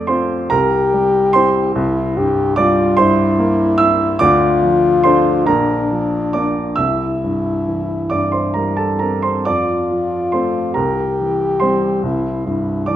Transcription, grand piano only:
0.00 0.47 F2 medium
0.00 0.34 A3 soft
0.00 0.54 D5 medium
0.00 0.53 D6 medium
0.07 0.47 C4 soft
0.07 0.48 F4 soft
0.07 0.48 C5 medium
0.07 0.51 C6 medium
0.50 1.72 C2 medium
0.50 1.31 A#4 medium
0.50 1.34 A#5 medium
0.94 1.60 G3 soft
1.33 1.72 C4 soft
1.33 1.72 E4 soft
1.33 2.53 C5 medium
1.33 2.56 C6 medium
1.75 4.17 C2 medium
2.17 2.82 G2 soft
2.56 3.24 G3 soft
2.56 2.96 D5 medium
2.56 2.98 D6 medium
2.97 3.64 G2 soft
2.97 3.76 C5 medium
2.97 3.79 C6 medium
3.39 4.04 A#3 soft
3.78 4.21 E4 soft
3.78 4.18 E5 medium
3.78 4.20 E6 medium
4.19 5.43 D2 medium
4.19 5.00 D5 medium
4.19 5.03 D6 loud
4.63 5.30 F3 soft
5.04 5.44 A3 soft
5.04 5.44 D4 soft
5.04 5.44 C5 medium
5.04 5.47 C6 medium
5.46 6.75 A#1 medium
5.46 6.30 A#4 medium
5.46 6.34 A#5 medium
5.91 6.61 F3 soft
6.33 6.75 A#3 soft
6.33 6.75 D4 soft
6.33 6.75 D5 soft
6.33 6.78 D6 medium
6.76 9.42 C2 soft
6.76 8.07 E5 medium
6.76 8.10 E6 medium
7.24 7.94 G2 soft
7.68 8.38 E3 soft
8.10 8.82 G2 soft
8.10 8.32 D5 medium
8.10 8.32 D6 medium
8.32 8.54 C5 soft
8.32 8.55 C6 soft
8.54 9.28 G3 soft
8.54 8.76 A#4 soft
8.54 8.77 A#5 medium
8.77 8.99 A4 soft
8.77 9.00 A5 medium
8.99 9.46 C4 soft
8.99 9.22 A#4 soft
8.99 9.23 A#5 medium
9.22 9.44 C5 soft
9.22 9.45 C6 medium
9.45 10.73 F2 soft
9.45 10.30 D5 medium
9.45 10.33 D6 medium
9.91 10.60 F3 soft
10.32 10.72 A3 soft
10.32 10.73 C4 soft
10.32 10.73 C5 soft
10.32 10.75 C6 medium
10.74 12.00 C2 soft
10.74 11.57 A#4 soft
10.74 11.60 A#5 medium
11.20 11.87 E3 soft
11.60 12.00 G3 soft
11.60 12.00 C4 soft
11.60 12.84 C5 soft
11.60 12.88 C6 medium
12.03 12.96 C2 soft
12.46 12.96 G2 soft
12.86 12.96 E3 soft
12.86 12.96 D5 soft
12.86 12.96 D6 medium

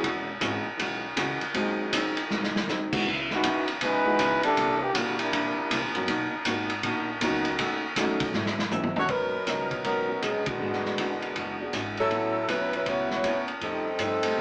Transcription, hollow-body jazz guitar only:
0.03 0.29 E3 medium
0.03 0.29 G#3 medium
0.03 0.30 C#4 medium
0.03 0.30 F#4 medium
0.41 0.67 E3 medium
0.41 0.67 G#3 medium
0.41 0.67 C#4 medium
0.41 0.68 F#4 medium
0.77 1.04 E3 medium
0.77 1.05 G#3 medium
0.77 1.05 C#4 soft
0.77 1.06 F#4 medium
1.16 1.42 E3 medium
1.16 1.43 G#3 medium
1.16 1.43 C#4 medium
1.16 1.43 F#4 medium
1.54 1.80 G#2 soft
1.54 1.81 F#3 medium
1.54 1.81 C4 medium
1.54 1.82 D#4 medium
1.93 2.19 G#2 medium
1.93 2.19 F#3 medium
1.93 2.20 C4 medium
1.93 2.20 D#4 medium
2.30 2.56 G#2 medium
2.30 2.57 F#3 soft
2.30 2.57 C4 medium
2.30 2.58 D#4 soft
2.69 2.94 G#2 medium
2.69 2.95 F#3 medium
2.69 2.95 C4 medium
2.69 2.95 D#4 medium
3.06 3.32 C#3 medium
3.06 3.32 F#3 medium
3.06 3.33 B3 medium
3.06 3.33 E4 medium
3.45 3.70 C#3 medium
3.45 3.70 F#3 medium
3.45 3.71 B3 medium
3.45 3.71 E4 medium
3.81 4.07 C#3 soft
3.81 4.08 F#3 soft
3.81 4.08 B3 soft
3.81 4.09 E4 soft
4.20 4.45 C#3 medium
4.20 4.45 F#3 medium
4.20 4.46 B3 medium
4.20 4.46 E4 medium
4.58 4.83 C3 soft
4.58 4.83 E3 medium
4.58 4.84 A#3 soft
4.58 4.84 D4 soft
4.96 5.21 C3 medium
4.96 5.21 E3 medium
4.96 5.22 A#3 medium
4.96 5.22 D4 medium
5.33 5.58 C3 soft
5.33 5.59 E3 soft
5.33 5.59 A#3 soft
5.33 5.60 D4 medium
5.70 5.96 C3 medium
5.70 5.96 E3 medium
5.70 5.96 A#3 medium
5.70 5.97 D4 medium
6.07 6.33 B2 medium
6.07 6.34 A#3 medium
6.07 6.34 D#4 medium
6.07 6.35 F#4 medium
6.45 6.71 B2 medium
6.45 6.71 A#3 medium
6.45 6.72 D#4 medium
6.45 6.72 F#4 medium
6.83 7.09 B2 soft
6.83 7.09 A#3 medium
6.83 7.10 D#4 medium
6.83 7.10 F#4 medium
7.21 7.47 B2 medium
7.21 7.47 A#3 medium
7.21 7.48 D#4 medium
7.21 7.48 F#4 medium
7.58 7.84 D#3 medium
7.58 7.85 A3 soft
7.58 7.85 C#4 medium
7.58 7.85 F#4 medium
7.97 8.22 D#3 medium
7.97 8.23 A3 medium
7.97 8.23 C#4 medium
7.97 8.23 F#4 medium
8.34 8.60 G#2 soft
8.34 8.60 F#3 medium
8.34 8.61 C4 medium
8.34 8.61 E4 medium
8.71 8.97 G#2 medium
8.71 8.97 F#3 medium
8.71 8.98 C4 medium
8.71 8.98 E4 medium
9.08 9.34 G#2 soft
9.08 9.35 F#3 soft
9.08 9.35 B3 soft
9.08 9.36 C#4 soft
9.46 9.72 G#2 soft
9.46 9.73 F#3 soft
9.46 9.73 B3 medium
9.46 9.74 C#4 medium
9.84 10.10 G#2 soft
9.84 10.11 F#3 soft
9.84 10.11 B3 soft
9.84 10.11 C#4 soft
10.22 10.48 G#2 soft
10.22 10.48 F#3 medium
10.22 10.49 B3 soft
10.22 10.49 C#4 medium
10.60 10.86 E3 soft
10.60 10.86 G#3 soft
10.60 10.87 D4 soft
10.60 10.87 F#4 soft
10.98 11.23 E3 medium
10.98 11.24 G#3 medium
10.98 11.24 D4 medium
10.98 11.25 F#4 medium
11.35 11.61 E3 soft
11.35 11.61 G#3 soft
11.35 11.62 D4 soft
11.35 11.62 F#4 soft
11.74 11.99 E3 medium
11.74 11.99 G#3 medium
11.74 12.00 D4 medium
11.74 12.00 F#4 medium
12.11 12.36 A2 soft
12.11 12.37 F#3 soft
12.11 12.37 B3 soft
12.11 12.38 C#4 soft
12.49 12.74 A2 medium
12.49 12.75 F#3 medium
12.49 12.75 B3 soft
12.49 12.75 C#4 medium
12.86 13.12 A2 soft
12.86 13.12 F#3 soft
12.86 13.13 B3 soft
12.86 13.13 C#4 soft
13.24 13.50 A2 medium
13.24 13.50 F#3 soft
13.24 13.50 B3 medium
13.24 13.50 C#4 medium
13.62 13.88 F3 soft
13.62 13.88 A3 soft
13.62 13.89 D#4 soft
13.62 13.89 G4 soft
14.00 14.25 F3 medium
14.00 14.26 A3 medium
14.00 14.26 D#4 medium
14.00 14.26 G4 medium
14.36 14.41 F3 soft
14.36 14.41 A3 soft

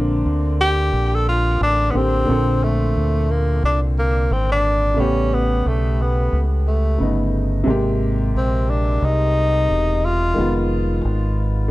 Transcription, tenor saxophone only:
0.61 1.16 G4 loud
1.15 1.28 A4 loud
1.29 1.59 F4 loud
1.63 1.92 D4 loud
1.91 1.98 B3 medium
1.96 2.65 C4 loud
2.63 3.32 A3 medium
3.31 3.64 A#3 loud
3.65 3.80 D4 medium
3.99 4.34 A#3 loud
4.32 4.51 C4 medium
4.52 5.01 D4 loud
5.00 5.35 C#4 loud
5.34 5.69 B3 medium
5.67 6.03 A3 medium
6.01 6.42 B3 medium
6.67 7.30 A3 medium
8.37 8.72 C4 medium
8.70 9.06 D4 medium
9.05 10.07 D#4 loud
10.05 10.72 F4 loud

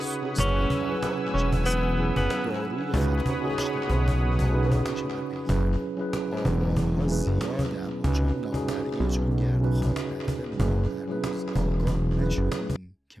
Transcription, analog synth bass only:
0.38 0.66 F#1 loud
1.34 2.12 E1 loud
2.16 2.28 F#1 medium
2.94 3.21 C#2 loud
3.90 4.81 B1 loud
5.49 5.76 F#1 loud
6.45 7.23 E1 loud
7.26 7.38 F#1 medium
8.04 8.32 C#2 loud
9.00 9.92 B1 medium
10.59 10.87 F#1 loud
11.56 12.33 E1 loud
12.37 12.49 F#1 medium

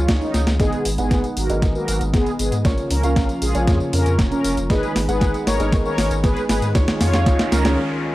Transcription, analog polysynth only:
0.00 0.10 F4 loud
0.21 0.48 D#4 loud
0.60 0.87 B3 medium
0.60 0.87 G#4 loud
0.98 1.25 B3 medium
0.98 1.25 G#4 medium
1.37 1.64 F#4 medium
1.37 1.64 A#4 medium
1.75 2.02 F#4 medium
1.75 2.02 A#4 loud
2.13 2.32 B3 medium
2.13 2.32 G#4 medium
2.39 2.57 B3 medium
2.39 2.57 G#4 medium
2.91 3.27 C#4 medium
2.91 3.27 A#4 medium
3.42 3.78 F4 medium
3.42 3.78 G#4 loud
3.93 4.20 C#4 medium
3.93 4.20 A#4 medium
4.31 4.59 C#4 medium
4.31 4.59 A#4 medium
4.70 4.97 G#4 medium
4.70 4.97 B4 loud
5.08 5.36 G#4 medium
5.08 5.36 B4 medium
5.47 5.74 A#4 medium
5.47 5.74 C#5 loud
5.85 6.13 A#4 medium
5.85 6.13 C#5 loud
6.24 6.42 G#4 medium
6.24 6.42 B4 medium
6.50 6.68 G#4 medium
6.50 6.68 B4 medium
7.01 7.37 F4 medium
7.01 7.37 C#5 loud
7.52 7.78 C#4 medium
7.52 7.78 A#4 loud

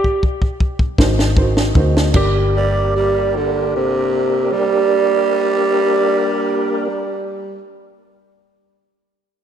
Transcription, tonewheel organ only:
1.00 2.14 C4 medium
1.00 2.14 D#4 medium
1.00 2.14 F#4 medium
1.00 2.15 G#4 medium
2.16 6.88 A#3 medium
2.16 6.87 D4 medium
2.16 6.88 G4 medium
2.16 6.87 A#4 medium

